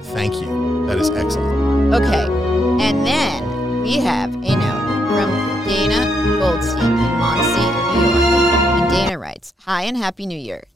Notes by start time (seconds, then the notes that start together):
0.06 D#2 F#3 D#4 F#4 B4 D#5 F#5
0.26 F#4 D#5 F#5
0.44 B3 D#4 B4 D#5 B5
0.62 F#4 G#4 D#5 F#5
0.80 D#4 B4 D#5
0.90 F#4 F#6
0.98 D#4 F#4 D#5 F#5 D#6
1.16 C#2 A#3 E4 A#4 F#5 A#5
1.34 F#4 C#5 E5
1.51 C#4 E4 A#4 F#5 C#6
1.70 F#4 C#5 E5
1.88 E4 A#4 F#5
1.97 G#4 G#6
2.06 F#4 C#5 E5 F#6
2.24 D#2 F#3 F#4 B4 D#5 F#5
2.60 B3 B5
2.79 F#1 F#2 C#4 E4 F#4 A#4 C#5 C#6
3.16 A#3 A#5
3.34 B1 B2 B3 D#4 F#4 B4 D#5 B5
4.47 G#1 G#2 G#3 D#4 G#4 G#5 D#6
4.67 G#1 G#3 A#3 D#4 A#4 A#5
4.87 G#1 D#3 C4 C5 C6
5.06 G#1 G#3 C#4 D#4 C#5 C#6
5.26 G#1 G#3 C4 D#4 C5 C6
5.45 G#1 D#3 C4
5.64 C2 G#3 D#4 G#4 D#5 G#5 D#6
5.84 C2 G#3 G#4
6.03 C2 D#3 D#4
6.22 C2 G#3 G#4
6.42 C2 G3 G#3 G#4
6.60 C2 D#3 D#4
6.79 A#1 F3 A#3 F4 A#4 F5 A#5
6.98 A#1 A#3 C4 F4 C5 C6
7.17 A#1 F3 C#4 C#5 C#6
7.35 A#1 A#3 D#4 F4 D#5 D#6
7.55 A#1 A#3 C#4 F4 C#5 C#6
7.74 A#1 F3 C#4
7.92 C#2 F3 A#3 F4 F5 A#5 F6
8.12 C#2 A#3 F4
8.31 C#2 F3 C#4
8.50 C#2 A#3 F4
8.69 C#2 A#3 F4
8.88 C#2 F3 C#4
9.05 D#2 A#3 A#4 A#5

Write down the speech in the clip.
Thank you. That is excellent. Okay. And then we have a note from Dana Goldstein in Muncie, New York. And Dana writes, Hi and Happy New Year.